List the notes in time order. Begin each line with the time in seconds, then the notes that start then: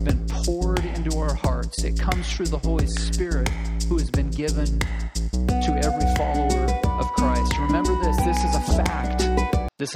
Already playing: A1
0.09 kick, shaker
0.28 shaker
0.44 shaker
0.61 A1, shaker
0.77 finger snap, kick, shaker
0.95 shaker
1.11 shaker
1.29 shaker
1.44 A1, kick, shaker
1.63 shaker
1.78 A1, shaker
1.96 shaker
2.12 finger snap, kick, shaker
2.30 shaker
2.45 A1, shaker
2.63 A1, shaker
2.79 kick, shaker
2.97 finger snap, shaker
3.13 shaker
3.31 A1, shaker
3.46 finger snap, kick, shaker
3.65 shaker
3.81 shaker
3.98 shaker
4.14 A1, kick, shaker
4.32 shaker
4.48 A1, shaker
4.66 shaker
4.81 finger snap, kick, shaker
5.00 shaker
5.15 A1, shaker
5.33 B1, shaker
5.49 B3 F#5, kick, shaker
5.67 shaker
5.83 F5, shaker
5.95 F#5
6.00 B1, udu, shaker
6.16 finger snap, kick, shaker
6.34 D4, shaker
6.50 F#4, shaker
6.68 B4, shaker
6.83 B1 D5 B5, kick, udu, shaker
7.02 shaker
7.18 B1 B3, shaker
7.35 shaker
7.51 B5, finger snap, kick, shaker
7.69 D4, shaker
7.85 B1 F#4, shaker
8.03 B1 A5, shaker
8.18 B3 G#5, kick, shaker
8.37 finger snap, shaker
8.53 shaker
8.70 B1 E5, udu, shaker
8.86 F#5, finger snap, kick, shaker
9.04 D4, shaker
9.19 F#4, shaker
9.37 B4, shaker
9.53 B1 D5, kick, shaker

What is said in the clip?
been poured into our hearts. It comes through the Holy Spirit who has been given to every follower of Christ. Remember this this is a fact. This